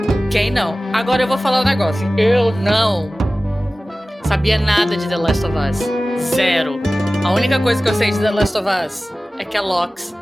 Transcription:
0.03 qanun G#4
0.08 picked electric bass G1, cello G3, qanun G4, frame drum
1.13 frame drum
1.65 picked electric bass G2
2.69 frame drum
3.20 picked electric bass G1, frame drum
4.25 picked electric bass D2, frame drum
4.77 cello F3, qanun F4
5.28 picked electric bass G1, cello G3, qanun G4, frame drum
5.80 cello B3, qanun B4
6.32 cello C4, qanun C5, frame drum
6.84 picked electric bass G2, cello D4, qanun D5
6.92 qanun D5
7.00 qanun D5
7.07 qanun D5
7.14 qanun D5
7.22 qanun D5
7.36 cello C4, qanun C5
7.87 cello G#3, qanun G#4, frame drum
8.40 picked electric bass G1, cello G3, qanun G4, frame drum

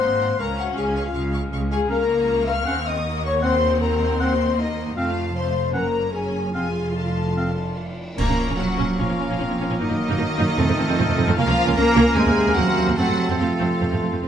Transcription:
Already playing: clarinet A#3, french horn section C5, oboe F#5, flute section C6, violin section C6
0.01 double bass section G#1, cello section G#2, viola section C4, violin section F#5 A#5
0.21 violin section F#5 A#5
0.39 cello section C#2, double bass section C#2, clarinet C#4, viola section C#4, french horn section A#4, violin section F5 A#5 C#6, oboe F5, flute section A#5
0.58 french horn section F#4, violin section F5 F#5 C#6, flute section F#5
0.76 cello section C#2, double bass section C#2, french horn section G#4, violin section F5 G#5 C#6, flute section G#5
0.96 violin section F5 C#6
1.04 french horn section F4, violin section F5, flute section F5
1.14 cello section C#2, double bass section C#2, viola section G#3, violin section F5 C#6
1.33 violin section F5 C#6
1.52 cello section C#2, double bass section C#2, violin section F5 C#6
1.70 french horn section G#4, violin section F5 G#5 C#6, flute section G#5
1.89 cello section C#2, double bass section C#2, viola section A#3, clarinet C#4, french horn section A#4, oboe F5, violin section F5 A#5 C#6, flute section A#5
2.47 french horn section F5, flute section F6, violin section F6
2.66 double bass section D#2, cello section D#2, viola section C4, clarinet C#4, oboe F#5, violin section F#5
2.86 french horn section D#5, flute section D#6, violin section D#6
3.05 viola section A#3
3.24 french horn section C#5, flute section C#6, violin section C#6
3.42 viola section C4, clarinet C4, french horn section C5, oboe F#5, violin section C6, flute section C6
3.80 french horn section A#4, flute section A#5, violin section A#5
4.19 clarinet C4, french horn section C5, oboe F#5, violin section C6, flute section C6
4.58 viola section A#3, french horn section D#4, violin section D#5, flute section D#5
4.96 double bass section F1, cello section F2, viola section A3, clarinet C4, french horn section F4, violin section F5 A5, oboe F5, flute section F5
5.35 viola section A3, french horn section C5, flute section C6, violin section C6
5.73 double bass section F#1, cello section F#2, viola section A#3, clarinet C#4, french horn section A#4, violin section C#5 A#5, oboe F#5, flute section A#5
6.12 viola section C#4, french horn section G#4, flute section G#5, violin section G#5
6.54 double bass section F1, cello section F2, clarinet C4, viola section F4, french horn section G#4, oboe F5, violin section F5 G#5 C6, flute section G#5
6.95 french horn section A4, flute section A5, violin section A5
7.36 clarinet C4, oboe F5
8.17 double bass section A#1, trombone section F3 C#4, clarinet A#3, cello section A#3, viola section C#4, french horn section A#4, violin section A#4 A#5, oboe A#4, flute section C#6, concert bass drum, crash
8.28 double bass section A#1, viola section C#4
8.48 double bass section A#1, viola section C#4
8.58 double bass section A#1, cello section F#3, viola section C#4, french horn section F#4, violin section F#4 F#5
8.78 double bass section A#1, viola section C#4
8.98 double bass section A#1, trombone section F3 C#4, cello section F3, viola section C#4, french horn section F4, violin section F4 F5
9.09 double bass section A#1, viola section C#4
9.19 double bass section A#1, viola section C#4
9.29 double bass section A#1, viola section C#4
9.39 double bass section A#1, trombone section C4, viola section C#4
9.49 double bass section A#1, viola section C#4
9.59 double bass section A#1, viola section C#4
9.70 double bass section A#1, viola section C#4
9.79 double bass section F#2, cello section D#3, trombone section F#3 A#3, viola section A#3 D#4, violin section D#4 D#5, french horn section D#4, flute section D#6
9.89 double bass section F#2, viola section A#3 D#4
10.08 double bass section F#2, viola section A#3 D#4
10.18 double bass section F#2, viola section A#3 D#4
10.38 double bass section F#2, viola section A#3 D#4
10.58 double bass section F2, trombone section F3 A3, viola section A3 C4, clarinet C4, oboe A4, flute section F6
10.68 double bass section F2, viola section A3 C4
10.78 double bass section F2, viola section A3 C4
10.88 double bass section F2, viola section A3 C4
10.98 double bass section F2, viola section A3 C4
11.08 double bass section F2, viola section A3 C4
11.17 double bass section F2, viola section A3 C4
11.27 double bass section F2, viola section A3 C4
11.37 double bass section C#2, cello section F3, trombone section F3 A#3, viola section A#3 C#4, clarinet C#4, french horn section F4, violin section F4 F5, oboe A#4
11.47 double bass section C#2, viola section A#3 C#4
11.66 double bass section C#2, viola section A#3 C#4
11.76 double bass section C#2, trombone section F3 A#3, cello section A#3, viola section A#3 C#4, french horn section A#4, violin section A#4 A#5
11.96 double bass section C#2, viola section A#3 C#4
12.15 double bass section D#2, trombone section C3 A#3, cello section G#3, viola section A#3 C4, violin section G#4 G#5, french horn section G#4, flute section C6
12.26 double bass section D#2, viola section A#3 C4
12.36 double bass section D#2, viola section A#3 C4
12.46 double bass section D#2, viola section A#3 C4
12.55 double bass section D#2, trombone section C3 A#3, cello section F#3, viola section A#3 C4, french horn section F#4, violin section F#4 F#5
12.67 double bass section D#2, viola section A#3 C4
12.77 double bass section D#2, viola section A#3 C4
12.88 double bass section D#2, viola section A#3 C4
12.96 double bass section F2, trombone section C3 A3, cello section F#3, viola section A3 C4, clarinet C4, violin section F#4 F#5, french horn section F#4, oboe A4
13.08 double bass section F2, viola section A3 C4
13.29 double bass section F2, viola section A3 C4
13.38 double bass section F2, trombone section C3 A3, cello section F3, viola section A3 C4, french horn section F4, violin section F4 F5
13.60 double bass section F2, viola section A3 C4
13.80 double bass section F2, viola section A3 C4
13.91 double bass section F2, viola section A3 C4
14.01 double bass section F2, viola section A3 C4
14.11 double bass section F2, viola section A3 C4
14.22 double bass section F2, viola section A3 C4

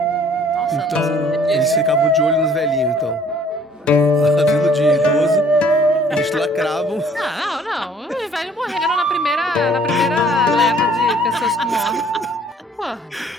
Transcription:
Already playing: koto F3, shakuhachi F5
0.95 koto E3, shakuhachi D5
1.45 shakuhachi D#5
1.75 shakuhachi E5
3.87 koto D3, shakuhachi D5
4.47 koto A3
5.04 koto D4
5.09 shakuhachi D#5
5.40 shakuhachi D5
5.61 koto E4
5.75 shakuhachi D#5
6.07 shakuhachi D5
6.17 koto A4
8.73 shakuhachi A#5
8.99 shakuhachi D6
9.55 koto A#2, shakuhachi A#5
9.88 koto F3
10.17 koto A#3
10.47 koto D4
10.78 koto F4
11.56 shakuhachi A#5
11.69 shakuhachi A5

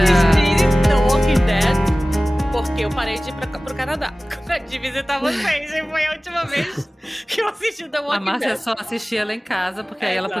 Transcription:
Already playing: detuned saw bass F1, upright piano F3
0.06 upright piano G3, shaker
0.20 shaker
0.33 upright piano G#3, kick, shaker
0.45 shaker
0.58 upright piano C4, shaker
0.71 shaker
0.84 upright piano G#3, kick, shaker
0.97 shaker
1.09 upright piano C4, shaker
1.22 shaker
1.35 upright piano F3, kick, shaker
1.48 shaker
1.61 upright piano G3, shaker
1.74 shaker
1.87 detuned saw bass C#2, upright piano D#3, kick, shaker
2.00 shaker
2.13 upright piano G#3, shaker
2.26 shaker
2.39 upright piano C#4, kick, shaker
2.52 shaker
2.65 upright piano D#4, shaker
2.78 shaker
2.91 upright piano C#4, kick, shaker
3.04 shaker
3.16 upright piano D#4, shaker
3.29 shaker
3.42 upright piano D#3, kick, shaker
3.55 shaker
3.68 upright piano G#3, shaker
3.81 shaker
3.94 detuned saw bass A#1, upright piano F3, kick, shaker
4.07 shaker
4.20 upright piano G#3, shaker
4.33 shaker
4.46 upright piano A#3, kick, shaker
4.59 shaker
4.72 upright piano C#4, shaker
4.85 shaker
4.98 upright piano A#3, kick, shaker
5.11 shaker
5.24 upright piano C#4, shaker
5.37 shaker
5.50 upright piano F3, kick, shaker
5.63 shaker
5.76 upright piano G#3, shaker
5.89 shaker
6.01 detuned saw bass C2, upright piano D#3, kick, shaker
6.14 shaker
6.27 upright piano G3, shaker
6.40 shaker
6.53 upright piano A#3, kick, shaker
6.67 shaker
6.79 upright piano C4, shaker
6.93 shaker
7.05 upright piano A#3, kick, shaker
7.19 shaker
7.31 upright piano C4, shaker
7.44 shaker
7.56 upright piano A#3, kick, shaker
7.70 shaker
7.82 upright piano C4, shaker
7.96 shaker

